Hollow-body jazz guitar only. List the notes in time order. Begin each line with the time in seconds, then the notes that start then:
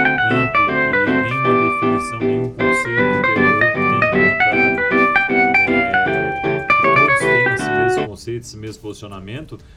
Already playing: D3 A3 C4 F#4 A4
0.30 D3 A3 C4 F#4 A4
0.67 D3 A3 C4 F#4 A4
1.06 D3 A3 C4 F#4 A4
1.44 E3 B3 D4 G4
1.82 E3 B3 D4 G4
2.20 E3 B3 D4 G4
2.59 E3 B3 D4 G4
2.97 G2 D3 F#3 B3 D4 G4
3.35 G2 D3 F#3 B3 D4 G4
3.74 G2 D3 F#3 B3 D4 G4
4.12 G2 D3 F#3 B3 D4 G4
4.51 C3 G3 B3 E4 G4
4.90 C3 G3 B3 E4 G4
5.28 C3 G3 B3 E4 G4
5.67 C3 G3 B3 E4 G4
6.05 C#3 E3 A3 C#4 G4
6.43 C#3 E3 A3 C#4 G4
6.82 C#3 E3 A3 C#4 G4
7.20 C#3 E3 A3 C#4 G4
7.59 D3 A3 D4 F#4 A4
7.97 D3 A3 D4 F#4 A4